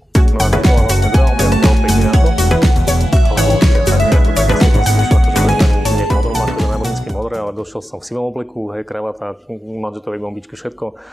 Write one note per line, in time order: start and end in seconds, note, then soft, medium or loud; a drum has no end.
0.15 4.08 C#3 medium
0.15 2.11 A3 medium
0.15 0.50 A3 medium
0.15 0.50 C#4 medium
0.15 2.11 F#4 medium
0.15 0.50 F#4 medium
0.15 0.26 F#4 medium
0.15 0.50 G#4 medium
0.15 0.50 C#5 loud
0.15 kick loud
0.15 closed hi-hat medium
0.15 shaker soft
0.28 closed hi-hat soft
0.40 0.58 F#1 loud
0.40 0.47 F#5 medium
0.40 open hi-hat loud
0.40 shaker medium
0.53 1.36 A3 medium
0.53 1.36 C#4 medium
0.53 1.36 F#4 medium
0.53 1.36 G#4 medium
0.53 1.36 B4 loud
0.53 cross-stick medium
0.53 closed hi-hat soft
0.53 high bongo medium
0.53 low conga medium
0.53 shaker soft
0.64 0.76 C#5 medium
0.64 1.00 F#5 medium
0.64 1.02 F#5 medium
0.64 kick loud
0.64 snare loud
0.64 closed hi-hat medium
0.64 shaker medium
0.77 0.86 F#1 loud
0.77 closed hi-hat soft
0.77 low conga medium
0.77 shaker soft
0.89 1.07 F#1 medium
0.89 1.00 F#4 medium
0.89 open hi-hat loud
0.89 shaker loud
1.02 1.13 F#5 medium
1.02 1.16 F#5 medium
1.02 closed hi-hat soft
1.02 shaker soft
1.14 1.22 F#5 medium
1.14 1.49 G#5 loud
1.14 1.53 G#5 loud
1.14 kick loud
1.14 closed hi-hat medium
1.14 high conga medium
1.14 shaker medium
1.27 closed hi-hat soft
1.39 1.57 F#1 loud
1.39 2.11 A3 medium
1.39 2.11 C#4 medium
1.39 2.11 F#4 medium
1.39 2.11 G#4 medium
1.39 1.50 C#5 medium
1.39 2.11 C#5 medium
1.39 open hi-hat loud
1.39 shaker medium
1.52 1.63 A5 loud
1.52 1.65 A5 loud
1.52 cross-stick medium
1.52 closed hi-hat soft
1.52 shaker soft
1.64 1.75 F#4 medium
1.64 2.10 G#5 loud
1.64 2.15 G#5 loud
1.64 kick loud
1.64 snare loud
1.64 closed hi-hat medium
1.64 shaker medium
1.77 closed hi-hat soft
1.88 2.07 F#1 loud
1.88 1.96 F#5 medium
1.88 open hi-hat loud
1.88 high bongo medium
1.88 high conga medium
1.88 shaker medium
2.01 closed hi-hat soft
2.01 shaker soft
2.13 4.10 E3 medium
2.13 2.48 E3 medium
2.13 6.06 G#3 medium
2.13 4.10 E4 medium
2.13 2.48 E4 medium
2.13 2.48 G#4 medium
2.13 2.24 C#5 medium
2.13 2.48 C#5 loud
2.13 3.12 F#5 loud
2.13 3.09 F#5 loud
2.13 kick loud
2.13 closed hi-hat medium
2.13 shaker medium
2.26 closed hi-hat soft
2.38 2.56 E1 medium
2.38 2.49 F#4 medium
2.38 open hi-hat loud
2.38 shaker loud
2.51 3.35 E3 medium
2.51 3.35 E4 medium
2.51 3.35 G#4 medium
2.51 3.35 B4 medium
2.51 cross-stick medium
2.51 closed hi-hat soft
2.51 high bongo medium
2.51 low conga medium
2.51 shaker soft
2.63 2.70 F#5 medium
2.63 kick loud
2.63 snare loud
2.63 closed hi-hat medium
2.63 shaker medium
2.76 2.84 E1 loud
2.76 closed hi-hat soft
2.76 low conga medium
2.76 shaker soft
2.87 3.06 E1 medium
2.87 2.99 C#5 medium
2.87 open hi-hat loud
2.87 high bongo medium
2.87 shaker loud
3.00 closed hi-hat soft
3.00 shaker soft
3.12 3.24 F#4 medium
3.12 3.39 E5 loud
3.12 3.36 E5 loud
3.12 kick loud
3.12 closed hi-hat medium
3.12 high conga medium
3.12 shaker medium
3.25 closed hi-hat soft
3.37 3.55 G#1 medium
3.37 4.09 E3 medium
3.37 4.09 E4 medium
3.37 4.09 G#4 medium
3.37 3.61 C#5 medium
3.37 3.60 C#5 medium
3.37 4.09 C#5 medium
3.37 3.45 F#5 medium
3.37 open hi-hat loud
3.37 shaker loud
3.50 closed hi-hat soft
3.50 shaker soft
3.62 4.01 C#5 loud
3.62 3.97 C#5 medium
3.62 3.73 C#5 medium
3.62 kick loud
3.62 snare loud
3.62 closed hi-hat medium
3.62 shaker soft
3.75 cross-stick medium
3.75 closed hi-hat soft
3.87 4.05 F#1 medium
3.87 3.98 F#4 medium
3.87 open hi-hat loud
3.87 high conga medium
3.87 shaker loud
3.99 4.63 E5 loud
3.99 4.57 E5 loud
3.99 closed hi-hat soft
3.99 shaker soft
4.12 8.05 D3 medium
4.12 4.46 G#3 medium
4.12 8.05 B3 medium
4.12 4.46 D4 medium
4.12 4.46 G#4 medium
4.12 6.08 G#4 loud
4.12 4.46 B4 loud
4.12 4.19 F#5 medium
4.12 kick loud
4.12 closed hi-hat medium
4.12 shaker medium
4.25 closed hi-hat soft
4.36 4.55 G#1 loud
4.36 4.48 C#5 medium
4.36 open hi-hat loud
4.36 shaker loud
4.49 5.33 G#3 medium
4.49 5.33 D4 medium
4.49 5.33 G#4 medium
4.49 5.33 B4 medium
4.49 cross-stick medium
4.49 closed hi-hat soft
4.49 high bongo medium
4.49 low conga medium
4.49 shaker soft
4.61 4.72 F#4 medium
4.61 4.96 F#5 loud
4.61 4.98 F#5 loud
4.61 kick loud
4.61 snare loud
4.61 closed hi-hat medium
4.61 shaker medium
4.74 4.83 G#1 loud
4.74 closed hi-hat soft
4.74 low conga medium
4.74 shaker soft
4.86 5.04 G#1 medium
4.86 4.93 F#5 medium
4.86 open hi-hat loud
4.86 shaker medium
4.99 5.45 F#5 loud
4.99 5.50 F#5 loud
4.99 closed hi-hat soft
4.99 shaker soft
5.11 5.22 C#5 medium
5.11 kick loud
5.11 closed hi-hat medium
5.11 high conga medium
5.11 shaker medium
5.24 closed hi-hat soft
5.36 5.54 G#1 medium
5.36 6.07 G#3 medium
5.36 6.07 D4 medium
5.36 5.47 F#4 medium
5.36 6.07 G#4 medium
5.36 6.07 B4 medium
5.36 open hi-hat loud
5.36 shaker loud
5.48 5.83 G#5 loud
5.48 5.87 G#5 loud
5.48 cross-stick medium
5.48 closed hi-hat soft
5.48 shaker soft
5.60 5.68 F#5 medium
5.60 kick loud
5.60 snare loud
5.60 closed hi-hat medium
5.60 shaker medium
5.73 closed hi-hat soft
5.85 6.03 G#1 medium
5.85 5.96 C#5 medium
5.85 6.08 A5 loud
5.85 6.12 A5 loud
5.85 open hi-hat loud
5.85 high bongo medium
5.85 high conga medium
5.85 shaker loud
5.98 closed hi-hat soft
5.98 shaker soft
6.10 6.45 B2 medium
6.10 6.45 A3 medium
6.10 8.07 A3 medium
6.10 6.45 B3 medium
6.10 6.45 D4 medium
6.10 6.21 F#4 medium
6.10 6.45 F#4 medium
6.10 8.07 F#4 medium
6.10 6.45 B4 loud
6.10 6.33 B5 loud
6.10 6.36 B5 loud
6.10 kick loud
6.10 closed hi-hat medium
6.10 shaker medium
6.23 closed hi-hat soft
6.34 6.53 B1 medium
6.34 6.42 F#5 medium
6.34 6.61 A5 loud
6.34 6.58 A5 loud
6.34 open hi-hat loud
6.34 shaker medium
6.47 7.31 B2 medium
6.47 7.31 A3 medium
6.47 7.31 B3 medium
6.47 7.31 D4 medium
6.47 7.31 F#4 medium
6.47 7.31 A4 loud
6.47 cross-stick medium
6.47 closed hi-hat soft
6.47 high bongo medium
6.47 low conga medium
6.47 shaker soft
6.59 6.71 C#5 medium
6.59 6.86 G#5 loud
6.59 6.83 G#5 loud
6.59 kick loud
6.59 snare loud
6.59 closed hi-hat medium
6.59 shaker medium
6.71 6.81 B1 loud
6.71 closed hi-hat soft
6.71 low conga medium
6.71 shaker soft
6.84 7.03 B1 medium
6.84 6.95 F#4 medium
6.84 7.84 F#5 loud
6.84 7.80 F#5 loud
6.84 open hi-hat loud
6.84 high bongo medium
6.84 shaker loud
6.97 closed hi-hat soft
6.97 shaker soft
7.09 7.17 F#5 medium
7.09 kick loud
7.09 closed hi-hat medium
7.09 high conga medium
7.09 shaker medium
7.22 closed hi-hat soft
7.34 7.52 E2 medium
7.34 7.38 F#3 medium
7.34 open hi-hat loud
7.34 shaker loud
7.47 closed hi-hat soft
7.47 shaker soft
7.58 7.66 A4 medium
7.58 kick loud
7.58 snare loud
7.58 closed hi-hat medium
7.58 shaker medium
7.72 cross-stick medium
7.72 closed hi-hat soft
7.84 8.02 C#2 medium
7.84 7.91 F#5 medium
7.84 open hi-hat loud
7.84 high conga medium
7.84 shaker loud
7.97 closed hi-hat soft